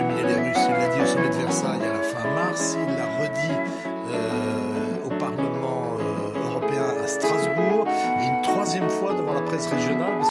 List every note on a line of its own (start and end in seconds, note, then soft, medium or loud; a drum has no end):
0.00 0.46 E3 medium
0.00 0.52 E3 medium
0.00 0.19 F#3 medium
0.00 0.20 B3 medium
0.00 0.20 C#4 medium
0.00 0.12 F#5 medium
0.09 0.25 A4 medium
0.09 pandeiro soft
0.09 tamborim medium
0.09 maracas soft
0.09 surdo soft
0.23 0.42 F#3 medium
0.23 0.43 B3 medium
0.23 0.43 C#4 medium
0.23 0.39 C#5 medium
0.23 pandeiro medium
0.23 maracas medium
0.37 0.57 E5 medium
0.37 pandeiro medium
0.37 maracas medium
0.37 surdo soft
0.55 1.14 A2 medium
0.55 1.08 E3 loud
0.55 0.84 F#3 medium
0.55 0.85 B3 medium
0.55 0.85 C#4 medium
0.55 0.73 F#5 loud
0.55 pandeiro medium
0.55 tamborim medium
0.55 maracas medium
0.55 surdo medium
0.71 0.87 F5 medium
0.71 pandeiro soft
0.71 maracas soft
0.85 1.00 E5 medium
0.85 pandeiro medium
0.85 maracas medium
0.99 1.42 F#3 medium
0.99 1.43 B3 medium
0.99 1.43 C#4 medium
0.99 1.15 D5 medium
0.99 pandeiro medium
0.99 tamborim medium
0.99 maracas medium
0.99 surdo soft
1.16 1.30 E3 loud
1.16 1.77 E3 medium
1.16 1.35 C#5 medium
1.16 pandeiro medium
1.16 maracas medium
1.16 surdo loud
1.34 1.47 E2 medium
1.34 pandeiro soft
1.34 maracas soft
1.47 1.61 F#2 medium
1.47 1.77 F#3 medium
1.47 1.77 B3 medium
1.47 1.77 C#4 medium
1.47 pandeiro medium
1.47 tamborim medium
1.47 maracas medium
1.61 1.77 G#2 medium
1.61 pandeiro medium
1.61 maracas medium
1.79 2.39 A2 medium
1.79 2.09 G#3 medium
1.79 2.09 C#4 medium
1.79 2.09 E4 medium
1.79 2.11 C#5 medium
1.79 pandeiro medium
1.79 surdo medium
1.96 pandeiro soft
2.09 2.72 D5 medium
2.09 pandeiro medium
2.24 2.51 G#3 medium
2.24 2.52 C#4 medium
2.24 2.52 E4 medium
2.24 pandeiro medium
2.42 3.01 E3 medium
2.42 pandeiro medium
2.42 surdo loud
2.59 2.85 G#3 medium
2.59 2.85 C#4 medium
2.59 2.85 E4 medium
2.59 pandeiro soft
2.72 3.93 E5 medium
2.72 pandeiro medium
2.87 3.45 F#3 medium
2.87 3.45 C#4 medium
2.87 3.46 E4 medium
2.87 pandeiro soft
3.05 3.65 A2 medium
3.05 pandeiro medium
3.05 surdo soft
3.20 pandeiro soft
3.34 pandeiro medium
3.48 3.76 F#3 medium
3.48 3.76 C#4 medium
3.48 3.77 E4 medium
3.48 pandeiro medium
3.66 4.26 A2 medium
3.66 pandeiro medium
3.66 surdo medium
3.83 4.10 F#3 medium
3.83 4.10 C#4 medium
3.83 4.10 E4 medium
3.83 pandeiro soft
3.96 pandeiro medium
4.11 4.71 F#3 soft
4.11 4.70 A3 medium
4.11 4.71 D4 medium
4.11 pandeiro soft
4.29 4.89 B2 medium
4.29 pandeiro medium
4.29 surdo soft
4.45 pandeiro soft
4.58 pandeiro medium
4.72 5.01 F#3 soft
4.72 5.02 A3 medium
4.72 5.02 D4 medium
4.72 pandeiro soft
4.91 5.51 F#2 medium
4.91 pandeiro medium
4.91 surdo medium
5.07 5.35 F#3 medium
5.07 5.35 A3 medium
5.07 5.35 D4 medium
5.07 pandeiro soft
5.21 pandeiro medium
5.36 5.95 E3 medium
5.36 5.96 G#3 soft
5.36 5.96 C#4 medium
5.36 pandeiro medium
5.53 6.14 C#3 medium
5.53 pandeiro medium
5.53 surdo soft
5.70 pandeiro soft
5.83 pandeiro medium
5.98 6.26 E3 medium
5.98 6.26 G#3 medium
5.98 6.26 C#4 medium
5.98 pandeiro medium
6.16 6.76 G#2 medium
6.16 pandeiro medium
6.16 surdo medium
6.33 6.59 E3 medium
6.33 6.60 G#3 medium
6.33 6.60 C#4 medium
6.33 pandeiro soft
6.46 pandeiro medium
6.61 7.20 A3 medium
6.61 7.20 E4 medium
6.61 7.20 G#4 medium
6.61 pandeiro soft
6.78 7.38 C#3 medium
6.78 6.97 C#5 medium
6.78 pandeiro medium
6.78 surdo medium
6.95 7.23 D5 medium
6.95 pandeiro soft
7.09 pandeiro medium
7.22 7.50 A3 medium
7.22 7.51 E4 medium
7.22 7.51 G#4 medium
7.22 7.72 E5 medium
7.22 pandeiro medium
7.41 8.00 C#3 medium
7.41 pandeiro medium
7.41 surdo loud
7.57 7.83 A3 medium
7.57 7.83 E4 medium
7.57 7.83 G#4 medium
7.57 pandeiro soft
7.70 7.85 G#5 medium
7.70 pandeiro medium
7.85 8.44 A3 medium
7.85 8.44 D#4 medium
7.85 8.44 F#4 medium
7.85 8.92 F#5 medium
7.85 pandeiro medium
8.04 8.63 B2 medium
8.04 pandeiro medium
8.04 surdo soft
8.20 pandeiro soft
8.33 pandeiro medium
8.47 8.75 A3 medium
8.47 8.75 D#4 medium
8.47 8.75 F#4 medium
8.47 pandeiro medium
8.65 9.25 F#2 medium
8.65 pandeiro medium
8.65 surdo medium
8.81 9.07 A3 medium
8.81 9.07 D#4 medium
8.81 9.08 F#4 medium
8.81 pandeiro soft
8.95 pandeiro medium
9.09 9.68 B3 medium
9.09 9.68 D4 medium
9.09 9.69 G#4 medium
9.09 pandeiro medium
9.28 9.87 E3 medium
9.28 9.47 C#5 medium
9.28 pandeiro medium
9.28 surdo medium
9.44 9.60 D5 medium
9.44 pandeiro soft
9.58 10.22 E5 medium
9.58 pandeiro medium
9.71 9.99 B3 medium
9.71 9.99 D4 medium
9.71 10.00 G#4 medium
9.71 pandeiro medium
9.90 10.29 B2 medium
9.90 pandeiro medium
9.90 surdo loud
10.06 10.29 B3 medium
10.06 10.29 D4 medium
10.06 10.29 G#4 medium
10.06 pandeiro soft
10.20 10.29 A5 loud
10.20 pandeiro medium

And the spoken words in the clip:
humilier les Russes. Il l'a dit au sommet de Versailles à la fin mars. Il l'a redit euh, au Parlement euh, européen à Strasbourg et une troisième fois devant la presse régionale parce